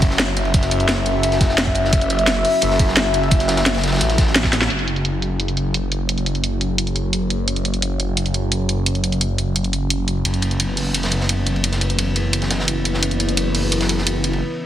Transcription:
Already playing: F#1 C#4 F#4 E5
0.02 kick, closed hi-hat, ride
0.10 snare
0.18 snare, closed hi-hat, ride
0.36 closed hi-hat, ride
0.45 ride
0.54 kick, closed hi-hat, ride
0.62 snare, closed hi-hat
0.71 F#1, closed hi-hat, ride
0.80 closed hi-hat
0.89 snare, closed hi-hat, ride
1.05 closed hi-hat, ride
1.23 closed hi-hat, ride
1.32 snare, closed hi-hat
1.41 kick, snare, closed hi-hat, ride
1.49 snare
1.58 F#1, snare, closed hi-hat, ride
1.67 kick
1.75 closed hi-hat, ride
1.84 snare
1.93 F#1, kick, closed hi-hat, ride
2.01 closed hi-hat
2.10 closed hi-hat, ride
2.19 closed hi-hat
2.27 snare, closed hi-hat, ride
2.44 closed hi-hat, open hi-hat
2.61 F#1, closed hi-hat, ride
2.70 snare
2.79 kick, closed hi-hat, ride
2.88 snare
2.96 snare, closed hi-hat, ride
3.14 closed hi-hat, ride
3.23 ride
3.31 kick, closed hi-hat, ride
3.40 snare, closed hi-hat
3.48 F#1, snare, closed hi-hat, ride
3.57 snare, closed hi-hat, ride
3.66 snare, closed hi-hat, ride
3.74 snare, ride
3.83 snare, closed hi-hat, ride
3.87 snare, ride
3.92 snare, ride
3.96 snare, ride
4.01 A1, closed hi-hat, ride
4.09 snare, closed hi-hat
4.18 kick, snare, closed hi-hat, ride
4.27 snare
4.36 snare, closed hi-hat, ride
4.44 kick, snare
4.53 snare, closed hi-hat, ride
4.61 snare
4.70 F#1 C#4 F#4 C#5, closed hi-hat
4.79 closed hi-hat
4.88 closed hi-hat
4.96 closed hi-hat
5.05 closed hi-hat
5.22 closed hi-hat
5.40 closed hi-hat
5.48 closed hi-hat
5.57 closed hi-hat
5.74 closed hi-hat
5.92 closed hi-hat
6.09 closed hi-hat
6.18 closed hi-hat
6.26 closed hi-hat
6.35 closed hi-hat
6.44 closed hi-hat
6.61 closed hi-hat
6.78 closed hi-hat
6.87 closed hi-hat
6.96 closed hi-hat
7.13 closed hi-hat
7.30 closed hi-hat
7.48 closed hi-hat
7.56 closed hi-hat
7.65 closed hi-hat
7.74 closed hi-hat
7.82 closed hi-hat
8.00 closed hi-hat
8.17 closed hi-hat
8.26 closed hi-hat
8.34 closed hi-hat
8.52 closed hi-hat
8.69 closed hi-hat
8.86 closed hi-hat
8.95 closed hi-hat
9.04 closed hi-hat
9.12 closed hi-hat
9.21 closed hi-hat
9.38 closed hi-hat
9.56 closed hi-hat
9.64 closed hi-hat
9.73 closed hi-hat
9.90 closed hi-hat
10.08 closed hi-hat
10.25 F#1 E4 B4, closed hi-hat, ride
10.34 closed hi-hat
10.42 closed hi-hat, ride
10.51 closed hi-hat
10.60 closed hi-hat, ride
10.77 closed hi-hat, open hi-hat
10.94 closed hi-hat, ride
11.03 snare, closed hi-hat
11.11 closed hi-hat, ride
11.20 snare
11.29 closed hi-hat, ride
11.46 closed hi-hat, ride
11.56 ride
11.64 closed hi-hat, ride
11.72 snare, closed hi-hat
11.81 closed hi-hat, ride
11.90 closed hi-hat
11.99 closed hi-hat, ride
12.16 closed hi-hat, ride
12.33 closed hi-hat, ride
12.42 snare, closed hi-hat
12.50 snare, closed hi-hat, ride
12.59 snare
12.68 closed hi-hat, ride
12.85 closed hi-hat, ride
12.94 snare
13.03 closed hi-hat, ride
13.11 closed hi-hat
13.20 closed hi-hat, ride
13.29 closed hi-hat
13.37 closed hi-hat, ride
13.55 closed hi-hat, open hi-hat
13.72 closed hi-hat, ride
13.81 snare, closed hi-hat
13.89 closed hi-hat, ride
13.98 snare
14.07 closed hi-hat, ride
14.24 closed hi-hat, ride
14.33 ride

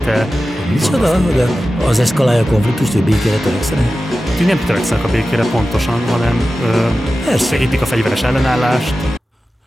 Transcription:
Already playing: C4
0.00 A#1 F2 C3 F3 A3
0.15 D2 F2 C3, snare, crash
0.31 D2 D3 F3 A3 D4, kick, crash
0.48 D2 D3 F3 A3 D4, crash
0.64 D2 D3 F3 A3
0.81 D3 F3 A3, snare, crash
0.96 D2 D3 F3 A3 D4, kick
1.13 D2 D3 F3 A3 D4, kick, crash
1.30 G2 D3 F3 A3 D4, kick
1.47 C2 D3 F3 A3, snare, crash
1.64 E2 D3 F3 A3, kick
1.79 D#2 D#3 G3 A#3 D#4, kick, snare
1.97 D#2 D#3 G3 A#3, snare
2.13 D#3 G3 A#3, high tom
2.29 D#2 D#3 G3 A#3 D#4, high tom
2.46 D#2 D#3 G3 A#3, kick, mid tom
2.62 G2 D#3 G3 A#3 D#4, mid tom
2.78 C#2 D#3 G3 A#3 D#4, floor tom
2.94 A1 D#3 G3 A#3, floor tom
3.12 G#1 G#2 D#3 G#3 C4 D#4, kick, crash
3.27 G#1 G#2 D#3 G#3 C4 D#4
3.43 G#1 G#2 D#3 G#3 C4 D#4, snare, open hi-hat
3.61 G#1 G#2 D#3 G#3 C4 D#4, kick
3.77 G#1 G#2 D#3 G#3 C4 D#4, kick, open hi-hat
3.94 G#1 G#2 D#3 G#3 C4 D#4
4.09 G#1 G#2 D#3 G#3 C4 D#4, snare, open hi-hat
4.26 A#1 A#2 F3 A#3 D4, kick, crash
4.43 A#1 A#2 F3 A#3 D4
4.58 A#1 A#2 F3 A#3 D4
4.75 A#1 A#2 F3 A#3 D4, snare, open hi-hat
4.92 A#1 A#2 F3 A#3 D4, kick
5.08 A#1 A#2 F3 A#3 D4, kick, open hi-hat
5.25 A#1 A#2 F3 A#3 D4
5.42 F2 A#2 F3 A#3 D4, snare, open hi-hat
5.58 A#1 A#2 F3 A#3 D4, kick
5.74 F1 F2 C3 F3 A3 C4, kick, open hi-hat
5.90 F1 F2 C3 F3 A3 C4
6.06 F1 F2 C3 F3 A3 C4, snare, open hi-hat
6.23 F1 F2 C3 F3 A3 C4, kick
6.40 F1 F2 C3 F3 A3 C4, kick, open hi-hat
6.56 F1 F2 C3 F3 A3 C4
6.72 C2 F2 C3 F3 A3 C4, snare, open hi-hat
6.90 D2 F2 C3 F3 A3 C4, kick
7.06 C2 C3 G3 C4 E4, kick, open hi-hat
7.23 C2 C3 G3 C4 E4
7.38 C2 C3 G3 C4 E4, snare, open hi-hat
7.56 C2 C3 G3 C4 E4, kick
7.72 C2 C3 G3 C4 E4, kick, open hi-hat
7.88 C2 C3 G3 C4 E4
8.05 G2 C3 G3 C4 E4, snare, open hi-hat
8.21 G1 C3 G3 C4 E4, kick
8.38 G#1 G#2 D#3 G#3 C4 D#4, kick, crash
8.53 G#1 G#2 D#3 G#3 C4 D#4
8.71 G#1 G#2 D#3 G#3 C4 D#4, snare, open hi-hat
8.87 G#1 G#2 D#3 G#3 C4 D#4, kick
9.03 G#1 G#2 D#3 G#3 C4 D#4, kick, open hi-hat

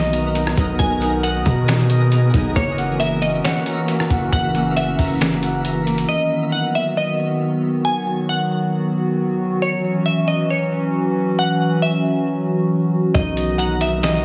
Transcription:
Already playing: B1 D#3 A#3 B3 D#4 F#4 A#4 D#5 A#5
0.13 A#5, closed hi-hat
0.35 D#4, closed hi-hat
0.47 cross-stick
0.57 B1 D#5, kick, closed hi-hat
0.79 B1 G#4 G#5, kick, closed hi-hat
1.02 D#4, closed hi-hat
1.23 D#5 F#5, closed hi-hat
1.45 B2 A#5, kick, closed hi-hat
1.68 D#4, snare, closed hi-hat
1.90 D#5, closed hi-hat
2.12 A#5, closed hi-hat
2.34 B1 D#4, kick, closed hi-hat
2.56 F#1 E3 A#3 C#4 F#4 C#5 E5, kick, closed hi-hat
2.78 F#5, closed hi-hat
3.00 E5 A#5, closed hi-hat
3.22 A#3 D#5, closed hi-hat
3.45 C#5 F#5, snare, closed hi-hat
3.66 A#5, closed hi-hat
3.88 A#3, closed hi-hat
4.00 cross-stick
4.10 F#1 F#5, kick, closed hi-hat
4.32 F#1 E4 F#5, kick, closed hi-hat
4.55 A#3, closed hi-hat
4.77 E5 F#5, closed hi-hat
4.98 F#1 A#5, kick, open hi-hat
5.21 A#3, snare, closed hi-hat
5.43 F#5, closed hi-hat
5.64 A#5, closed hi-hat
5.87 A#3, closed hi-hat
5.98 closed hi-hat
6.09 D#3 F#3 B3 F#4 D#5
6.52 F#5
6.75 E5
6.97 D#5
7.85 G#5
8.29 F#5
9.62 E3 C#4 C#5
10.06 E5
10.28 D#5
10.51 C#5
11.39 F#5
11.82 E5
13.14 B1 D#3 B3 D#4 A#4 D#5, kick, closed hi-hat
13.37 D#5, closed hi-hat
13.58 F#5 A#5, closed hi-hat
13.81 D#4 E5, closed hi-hat
14.03 D#5, snare, closed hi-hat

